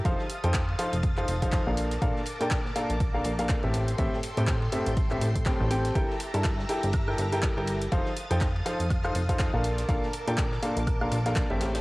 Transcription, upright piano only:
X:1
M:4/4
L:1/16
Q:"Swing 16ths" 1/4=122
K:Bb
V:1 name="Upright piano"
[F,EAcf] z2 [F,EAcg] z2 [F,EAcf] z2 [F,EAcf] z [F,EAcf]2 [B,,DABf]2 z | [B,,DABf] z2 [B,,DABg] z2 [B,,DABf] z2 [B,,DABf] z [B,,DABf]2 [A,,CGA=e]2 z | [A,,CGA=e] z2 [A,,CGAg] z2 [A,,CGAe] z2 [A,,CGAe] z2 [A,,CGAg]2 [CGAg]2 | [G,=EABg] z2 [G,EABa] z2 [G,EABg] z2 [G,EABg] z [G,EABg]2 [G,EABg]2 z |
[F,EAcf] z2 [F,EAcg] z2 [F,EAcf] z2 [F,EAcf] z [F,EAcf]2 [B,,DABf]2 z | [B,,DABf] z2 [B,,DABg] z2 [B,,DABf] z2 [B,,DABf] z [B,,DABf]2 [A,,CGA=e]2 z |]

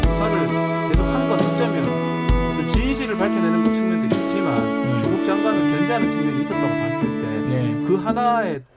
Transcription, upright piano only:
X:1
M:6/8
L:1/8
Q:3/8=44
K:Amix
V:1 name="Upright piano" clef=bass
E, E, E, E, E, E, | A, E A, E A, E | D, A, D, A, D, A, |]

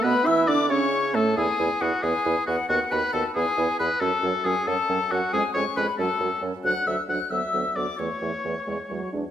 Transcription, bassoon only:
X:1
M:6/8
L:1/8
Q:3/8=91
K:Emix
V:1 name="Bassoon" clef=bass
B,, E, D, C,2 A,, | E,, E,, E,, E,, E,, E,, | ^D,, D,, D,, E,, E,, E,, | F,, F,, F,, F,, F,, F,, |
^E,, E,, E,, F,, F,, F,, | D,, D,, D,, D,, D,, D,, | E,, E,, E,, E,, E,, E,, |]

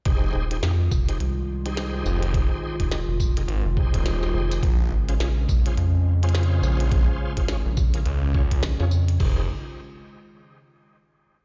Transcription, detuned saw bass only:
X:1
M:4/4
L:1/16
Q:"Swing 16ths" 1/4=105
K:Fm
V:1 name="Detuned saw bass" clef=bass
F,,,2 z12 F,,,2- | F,,, z6 z A,,, z2 E,,,3 z2 | B,,,2 z12 B,,,2- | B,,, z6 z D,,4 z4 |
F,,,2 z12 z2 |]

